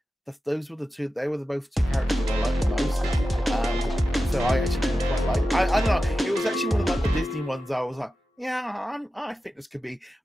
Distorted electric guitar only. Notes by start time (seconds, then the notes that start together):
2.27 C4 F4 C5
3.04 C4 F4 C5
3.64 C4 F4 C5
4.41 C4 F4 C5
5.00 C4 F4 C5
5.77 C4 F4 C5
6.37 C4 F4 C5
7.05 C4 F4 C5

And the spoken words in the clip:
That's, those were the two. They were the both two characters that I liked the most. Um, so I actually would have quite liked. I I don't know. It was actually one of like the Disney ones. I was like, yeah, I'm, I think this could be